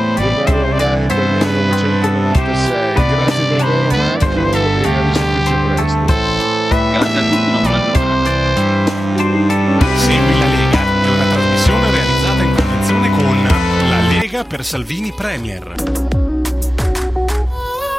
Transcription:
Already playing: E2 A2 E3 G3 C4 C5 B5
0.17 A1 G3 D5, closed hi-hat
0.46 C2 C3 C5 E5, kick, closed hi-hat
0.53 D5
0.64 C5
0.72 D5
0.79 E3 D5, closed hi-hat
1.10 G2 B3 C5 E5, closed hi-hat
1.41 G2 B4, snare, closed hi-hat
1.70 B3 C4, closed hi-hat
1.85 D4
2.02 B3 A4, closed hi-hat
2.32 C2 C3 C5, kick, closed hi-hat
2.37 G4
2.64 E3, closed hi-hat
2.95 C3 B3 B4 D5, kick, closed hi-hat
3.26 G2 G4 D5, snare, closed hi-hat
3.59 D4 C5 B5, closed hi-hat
3.90 D2 B3 C5, closed hi-hat
4.16 D5
4.20 G1 G2 C5, kick, closed hi-hat
4.27 C5
4.38 B4
4.44 C5
4.53 D3 A4 E5, closed hi-hat
4.84 D2 A3 G4 F5, closed hi-hat
5.14 G2 G4, snare, closed hi-hat
5.46 C4 C5, closed hi-hat
5.77 A3 A4, closed hi-hat
6.08 A1 A2 A4 C5, kick, closed hi-hat
6.39 E3, closed hi-hat
6.71 A2 G3 B4 E5, kick, closed hi-hat
7.01 E2 G4 E5, snare, closed hi-hat
7.33 C4 B4, closed hi-hat
7.63 B1 G3 D5, closed hi-hat
7.94 C2 C3 C5, kick, closed hi-hat
8.25 E3 D5, closed hi-hat
8.56 G2 G3 E5, closed hi-hat
8.87 G2, snare, closed hi-hat
9.18 D4 C5, closed hi-hat
9.50 G3 A4, closed hi-hat
9.73 A4
9.79 C2 C3 G3 C4 E4 G4 B4, kick, crash
10.11 C5, ride
10.42 A4, ride
10.72 G2 C3 G3 C4 E4 B4, kick, snare, ride
11.03 C3 G3 C4 E4 E5, ride
11.33 G3 C4 E4 C5, ride
11.64 C2 C3 G3 C4 E4 B4, kick, ride
11.95 B4, ride
12.27 ride
12.56 G2 C3 G3 C4 E4, kick, snare, ride
12.89 C3 G3 C4 E4 B4, ride
13.19 G3 C4 E4, ride
13.49 F2 C3 F3 A3 C4 A4 B4, kick, crash
13.80 C5, ride
14.11 A4, ride

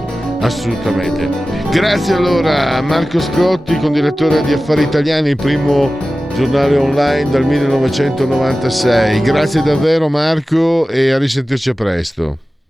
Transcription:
Already playing: A#1 C#3 G3
0.08 E3 A#3 C#4 E4 A#4 C#5 F#5, pandeiro
0.22 C#4 A#4 C#5 F#5, pandeiro
0.40 B1 B2 F#3 A3 D4 A4 B4 D5, pandeiro
0.58 B3, pandeiro
0.69 F#3 A3 D4 A4 B4 D5, pandeiro
0.84 F#2 C#4 D4 A4 B4 D5, pandeiro
1.02 F#2 D4, pandeiro
1.19 F#3 A3 C#4 D4 A4 B4 D5, pandeiro
1.32 B3 D4 A4 B4 D5, pandeiro
1.46 G#1 G3 A3 C#4 E4 A4 B4 D5, pandeiro
1.64 A1 A2 G3 G4 A4 C#5 G5, pandeiro
1.81 A3, pandeiro
1.94 G3 B3 C#4 E4 G4 A4 C#5 G5, pandeiro
2.08 A1 C4 G4 A4 C#5 G5, pandeiro
2.26 A1 E3 C#4, pandeiro
2.43 G3 C#4 E4 A4 C#5 G5, pandeiro
2.56 G4 A4 C#5 G5, pandeiro
2.70 F#3 A3 D4 A4 C#5 G5, pandeiro
2.88 D2 F#3 A3 D4 F#4 A4 D5, pandeiro
3.18 D2 F#3 A3 D4 F#4 A4 D5, pandeiro
3.32 D2 F#3 A3 D4 F#4 A4 D5, pandeiro
3.68 D2 F#3 A3 D4 F#4 A4 D5, pandeiro
3.82 D4
3.98 F#4
4.16 F#4
4.29 D2 F#3 A3 D4 E4 F#4 A4 D5, pandeiro
4.43 D2 F#3 A3 C#4 D4 F#4 A4 D5, pandeiro
4.60 A#3
4.75 D2 F#3 A3 D4 F#4 A4 D5, pandeiro
4.79 B3
5.38 B1 B2 F#3 A3 D4 A4 B4 D5, pandeiro
5.55 F#3 A3 D4 A4 B4 D5, pandeiro
5.68 muted cavaquinho stroke, pandeiro
5.82 F#3 A3 D4 A4 B4 D5, pandeiro
6.01 B1 F#2 E3 D4 A4 B4 D5, pandeiro
6.18 pandeiro
6.30 D3 F#3 A3 D4 A4 B4 D5, pandeiro
6.44 D2 A4 B4 D5, pandeiro
6.62 E2 D3 E3 B3 D4 E4 G4 B4 D5, pandeiro
6.79 G4 B4 D5, pandeiro
6.92 muted cavaquinho stroke, pandeiro
7.06 E2 B3 D4 G4 B4 D5, pandeiro
7.25 E2 B2 E3, pandeiro
7.41 B3 D4 G4 B4 D5, pandeiro
7.55 E4 G4 B4 D5, pandeiro
7.69 G4 B4 D5, pandeiro
7.87 F#2 E3 F#3 B3 D4 E4 A4 B4 F#5, pandeiro
8.04 A4 B4 F#5, pandeiro
8.17 muted cavaquinho stroke, pandeiro
8.31 E3 B3 E4 A4 B4 F#5, pandeiro
8.49 F#2 F#3 D4 A4 B4 F#5, pandeiro
8.67 pandeiro
8.79 E3 B3 D4 E4 A4 B4 F#5, pandeiro
8.94 B1 A4 B4 F#5, pandeiro
9.11 A1 A2 G3 C#4 E4 G4 A4 C#5 G5, pandeiro
9.28 G3 C#4 E4 A4 C#5 G5, pandeiro
9.42 muted cavaquinho stroke, pandeiro
9.56 A1 A4 C#5 G5, pandeiro
9.74 F#2 E3 G3 A3 C#4 E4, pandeiro

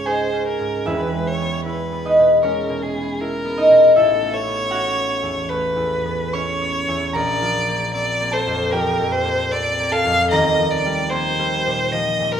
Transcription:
Already playing: C#2 G#2 G#3 C#4 A#4 A#5
0.06 D#4 G#4 C5 G#5
0.33 C#4
0.47 A#4
0.60 G#2
0.85 E1 E2 E4 B4 E5
1.14 G#3
1.27 C#5
1.41 B3
1.66 E4 B4
1.92 B3
2.05 D#4 D#5
2.19 B2
2.43 G#3 C#4 A#4 C#5
2.69 B2
2.83 G#4
2.94 B3
3.21 E4 A#4
3.45 B3
3.57 D#4 D#5
3.70 B2
3.96 A1 E4 A4 E5
4.21 A3
4.33 C#5
4.47 B3
4.71 C#4 F#4 F#5
4.97 B3
5.22 E2
5.49 A3 B4
5.76 E2
6.05 B3
6.33 C#4 C#5 C#6
6.61 B3
6.88 E2
7.13 A#1 A#4 D5 A#5
7.42 F3
7.69 A#3
7.94 C4 D5
8.21 A#3
8.31 A4 C5 A5
8.46 F2
8.71 F3 G4 A#4 G5
9.00 F2
9.12 C5
9.25 A#3
9.51 C4 D5
9.80 A#3
9.92 A4 F5 A5
10.05 F2
10.31 D#1 D#2 A#4 D#5 A#5
10.59 F3
10.71 D5
10.86 G3
11.10 A#3 C5 C6
11.39 G3
11.67 A#2
11.92 F3 D#5
12.20 A#2
12.32 A#4

